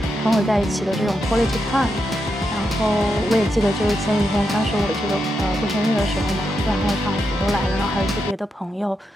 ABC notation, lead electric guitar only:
X:1
M:4/4
L:1/16
Q:1/4=202
K:G
V:1 name="Lead electric guitar"
[F,F]8- [F,F]2 [A,A] [B,B] [Cc]2 [Dd]2 | [Ff]2 [Gg]4 [Ff]4 [Ee]4 [=F=f]2- | [=F=f]2 [Ee]6 [Dd]2 [A,A] [B,B] [Cc]2 [Dd]2 | [Ff]2 [Gg]4 [Aa]4 [Gg]4 [Ff]2- |
[Ff]12 z4 | [Ee]2 [Dd]4 [B,B]2 [B,B]8 | [Cc]4 [B,B]4 [Ee]4 z4 |]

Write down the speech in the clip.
朋友在一起的这种 quality time。然后我也记得，就是前几天，当时我这个呃过生日的时候嘛，然后常老师都来了，然后还有一些别的朋友，